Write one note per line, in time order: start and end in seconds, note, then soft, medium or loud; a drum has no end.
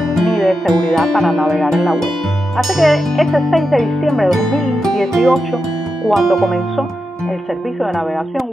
0.00 0.16 E2 medium
0.00 0.14 B2 medium
0.00 0.14 E3 medium
0.00 0.14 B3 soft
0.00 0.17 D4 medium
0.00 0.17 G#4 medium
0.16 0.67 F3 medium
0.16 0.67 E4 medium
0.68 1.18 F3 medium
0.68 1.49 E4 medium
0.97 2.24 D4 medium
1.20 1.48 F3 medium
1.50 1.71 F3 soft
1.72 2.21 F3 medium
1.72 2.01 E4 medium
2.02 4.32 B4 loud
2.23 4.28 G2 medium
2.53 2.63 B3 soft
2.63 3.27 D4 soft
2.75 3.26 D3 medium
3.05 4.29 B3 soft
3.27 3.77 D3 medium
3.27 3.56 D4 soft
3.57 4.08 D4 soft
3.79 4.31 D3 medium
4.09 4.29 D4 soft
4.31 4.82 A2 medium
4.31 5.11 E3 soft
4.31 6.37 B3 soft
4.31 7.83 C4 soft
4.31 4.84 A4 loud
4.82 5.13 G4 medium
4.82 muted steel-string acoustic guitar stroke medium
5.12 6.36 E3 medium
5.12 5.35 F4 medium
5.64 6.16 E4 medium
5.86 muted steel-string acoustic guitar stroke medium
6.16 8.38 F4 medium
6.37 6.88 A2 medium
6.89 muted steel-string acoustic guitar stroke medium
7.19 8.40 F3 medium
7.93 muted steel-string acoustic guitar stroke medium